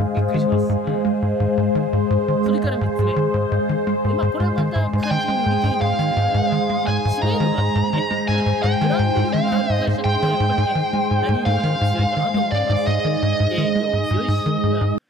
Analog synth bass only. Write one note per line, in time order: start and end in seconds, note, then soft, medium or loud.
0.17 0.28 G#2 loud
0.34 0.46 D#3 loud
0.52 0.64 G#2 loud
0.69 0.77 G#2 loud
0.87 0.94 D#3 medium
1.05 1.12 G#3 medium
1.22 1.34 G#2 medium
1.40 1.47 G#2 loud
1.57 1.69 G#2 loud
1.75 1.87 D#3 medium
1.93 2.05 G#2 loud
2.10 2.18 G#2 loud
2.28 2.35 D#3 medium
2.46 2.53 G#3 medium
2.64 2.75 G#2 medium
2.81 2.88 G#2 loud
2.99 3.11 G#2 loud
3.16 3.28 D#3 medium
3.34 3.46 G#2 loud
3.52 3.59 G#2 loud
3.69 3.76 D#3 medium
3.87 3.94 G#3 medium
4.04 4.16 G#2 medium
4.22 4.29 G#2 loud
4.40 4.52 G#2 loud
4.58 4.69 D#3 loud
4.75 4.87 G#2 loud
4.93 5.00 G#2 loud
5.11 5.18 D#3 medium
5.28 5.35 G#3 medium
5.46 5.58 G#2 medium
5.64 5.71 G#2 loud
5.81 5.93 G#2 loud
5.99 6.11 D#3 loud
6.17 6.28 G#2 loud
6.34 6.41 G#2 loud
6.52 6.59 D#3 medium
6.70 6.77 G#3 medium
6.87 6.99 G#2 medium
7.05 7.12 G#2 loud
7.22 7.34 G#2 loud
7.40 7.52 D#3 loud
7.58 7.70 G#2 loud
7.75 7.83 G#2 loud
7.93 8.00 D#3 medium
8.11 8.18 G#3 medium
8.28 8.40 G#2 medium
8.46 8.53 G#2 loud
8.64 8.76 G#2 loud
8.81 8.93 D#3 loud
8.99 9.11 G#2 loud
9.17 9.24 G#2 loud
9.34 9.41 D#3 medium
9.52 9.59 G#3 medium
9.70 9.81 G#2 medium
9.87 9.94 G#2 loud
10.05 10.17 G#2 loud
10.22 10.34 D#3 loud
10.40 10.52 G#2 loud
10.58 10.65 G#2 loud
10.75 10.82 D#3 medium
10.93 11.00 G#3 medium
11.11 11.22 G#2 medium
11.28 11.36 G#2 loud
11.46 11.58 G#2 loud
11.63 11.75 D#3 loud
11.81 11.93 G#2 loud
11.99 12.06 G#2 loud
12.17 12.24 D#3 medium
12.34 12.41 G#3 medium
12.52 12.64 G#2 medium
12.69 12.77 G#2 loud
12.87 12.99 G#2 loud
13.05 13.17 D#3 loud
13.22 13.34 G#2 loud
13.40 13.47 G#2 loud
13.58 13.65 D#3 medium
13.75 13.82 G#3 medium
13.93 14.05 G#2 medium
14.11 14.18 G#2 loud
14.28 14.40 G#2 loud
14.46 14.58 D#3 loud
14.63 14.80 G#2 loud
14.81 14.93 G#2 loud